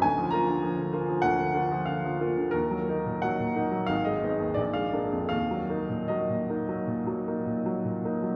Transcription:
<<
  \new Staff \with { instrumentName = "Upright piano" } { \time 4/4 \key bes \phrygian \tempo 4 = 87 aes''8 bes''4. ges''4 f''4 | bes'4 ges''4 f''16 ees''8. d''16 f''8. | f''4 ees''2~ ees''8 r8 | }
  \new Staff \with { instrumentName = "Upright piano" } { \clef bass \time 4/4 \key bes \phrygian d,16 f16 <bes f'>16 d16 f16 d16 <bes f'>16 f16 d,16 d16 <bes f'>16 f16 d16 f16 <bes f'>16 d16 | ees,16 ges16 <bes ees'>16 bes,16 ges16 bes,16 <bes ees'>16 ges16 aes,,16 aes16 <ces' ees'>16 ees,16 bes,,16 aes16 <bes d'>16 f,16 | ees,16 ges16 <bes ees'>16 bes,16 ges16 bes,16 <bes ees'>16 ges16 bes,16 ges16 <bes ees'>16 bes,16 ges16 bes,16 <bes ees'>16 ges16 | }
>>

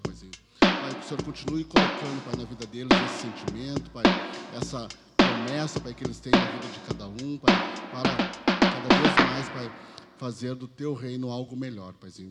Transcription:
\new DrumStaff \with { instrumentName = "Drums" } \drummode { \time 4/4 \tempo 4 = 105 <hh bd>8 hh8 <hh sn>8 hh8 <hh bd>8 <hh bd>8 <hh sn>8 hho8 | <hh bd>8 hh8 <hh sn>8 hh8 <hh bd>8 <hh bd>8 <hh sn>8 hho8 | <hh bd>8 hh8 <hh sn>8 hh8 <hh bd>8 <hh bd>8 <hh sn>8 hho8 | <hh bd>8 hh8 <hh sn>8 hh8 <hh bd sn>16 sn16 hh16 sn16 <hh sn>8 <hho sn>16 sn16 |
<hc bd sn>4 r4 r4 r4 | }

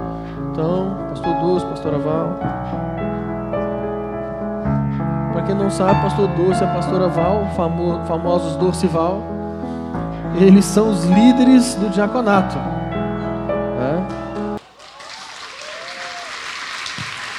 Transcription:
<<
  \new Staff \with { instrumentName = "Grand piano" } { \time 4/4 \key a \major \tempo 4 = 50 r4 gis''4 fis''8 e''8 d''4 | r4 a''8 f''8 e''4 r4 | r4 gis''4 fis''8 e''8 d''4 | }
  \new Staff \with { instrumentName = "Grand piano" } { \time 4/4 \key a \major a,,16 cis16 a16 e'16 cis'16 a'16 cis'16 a16 b,,16 e16 gis16 e'16 gis16 gis'16 e'16 gis16 | cis,16 e16 a16 e'16 d,16 f16 a16 d'16 e,16 e16 a16 cis'16 e,16 e16 gis16 b16 | a,,16 e16 a16 cis'16 e'16 a'16 e'16 a16 b,,16 e16 gis16 e'16 gis16 gis'16 e'16 gis16 | }
>>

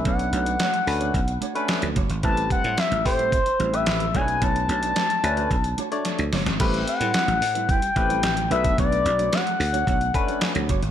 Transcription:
<<
  \new Staff \with { instrumentName = "Analog synth lead" } { \time 4/4 \key b \phrygian \tempo 4 = 110 fis''2.~ fis''8 r8 | a''8 fis''8 e''8 c''4~ c''16 e''8. gis''8 | a''2.~ a''8 r8 | r8 fis''4. g''4. e''8 |
d''4 fis''2~ fis''8 r8 | }
  \new Staff \with { instrumentName = "Clean electric guitar" } { \time 4/4 \key b \phrygian <a d' fis' cis''>16 r16 <a d' fis' cis''>16 <a d' fis' d''>16 <a d' fis' cis''>16 r8 <a d' fis' cis''>16 r8 <a d' fis' cis''>16 <a d' fis' cis''>16 r8 <a d' fis' cis''>16 r16 | <g c' e' b'>16 r16 <g c' e' b'>16 <g c' e' c''>16 <g c' e' b'>16 r8 <g c' e' b'>16 r8 <g c' e' b'>16 <g e' b'>16 r8 <a d' fis' cis''>16 r16 | <a d' fis' cis''>16 r16 <a d' fis' cis''>16 <a d' fis' d''>16 <a d' fis' cis''>16 r8 <a d' fis' cis''>16 r8 <a d' fis' cis''>16 <a d' fis' cis''>16 r8 <a d' fis' cis''>16 r16 | <g c' e' b'>16 r8 <g c' e' b'>16 <g c' e' b'>16 r8 <g c' e' b'>16 <g c' e' b'>16 r8 <g c' e' c''>16 r8 <a d' fis' cis''>16 r16 |
<a d' fis' cis''>16 r8 <a d' fis' cis''>16 <a d' fis' cis''>16 r8 <a d' fis' cis''>16 <a d' fis' cis''>16 r8 <a d' fis' d''>16 r16 <a d' fis' cis''>16 <a d' fis' cis''>16 r16 | }
  \new Staff \with { instrumentName = "Tine electric piano" } { \time 4/4 \key b \phrygian <a cis' d' b'>4 r8 <a cis' d' b'>8 r8. <a cis' d' b'>8 r8. | <a c' g' b'>8. r8. <a c' g' c''>8 r8. <a c' g' b'>8 r16 <a cis' d' a' b'>8~ | <a cis' d' a' b'>4 r8 <a cis' d' b'>8 r8. <a d' cis'' d''>8 r8. | <a c' g' b'>4 r4. <a c' g' b'>8. r16 <a b d' b'>8~ |
<a b d' b'>4 r4. <a cis' d' b'>8. r8. | }
  \new Staff \with { instrumentName = "Slap bass" } { \clef bass \time 4/4 \key b \phrygian b,,8 b,,8 r8 d,8 b,,8 r8. d,16 fis,,16 gis,,16 | a,,8 r16 a,16 r16 a,,16 a,8. r16 a,,8 a,,8 b,,8 | b,,8 b,,8 r8 d,8 b,,8 r8. d,16 fis,,16 gis,,16 | a,,8 r16 a,16 r16 a,,16 a,8. r16 a,,8 a,,8 b,,8 |
b,,8 b,,8 r8 d,8 b,,8 r8. d,16 fis,,16 gis,,16 | }
  \new DrumStaff \with { instrumentName = "Drums" } \drummode { \time 4/4 <hh bd>16 hh16 hh16 hh16 <hc hh sn>16 hh16 hho16 hh16 <hh bd>16 hh16 hh16 hh16 <hc hh sn>16 hh16 <hh bd>16 hh16 | <hh bd>16 hh16 <hh bd>16 hh16 <hc hh sn>16 hh16 <hho bd>16 hh16 <hh bd>16 hh16 hh16 hh16 <hc hh sn>16 hh16 <hh bd>16 hh16 | <hh bd>16 hh16 hh16 hh16 <hc hh sn>16 hh16 hh16 hh16 <hh bd>16 hh16 hh16 hh16 <hh sn>16 hh16 <hho sn>16 <hh sn>16 | <cymc hh bd>16 hh16 hh16 hh16 <hc hh sn>16 hh16 hho16 hh16 <hh bd>16 hh16 <hh bd>16 hh16 <hc hh sn>16 hh16 hh16 <hh bd>16 |
<hh bd>16 hh16 hh16 hh16 <hc hh sn>16 hh16 hho16 hh16 <hh bd>16 hh16 <hh bd>16 hh16 <hc hh sn>16 hh16 <hh bd>16 hh16 | }
>>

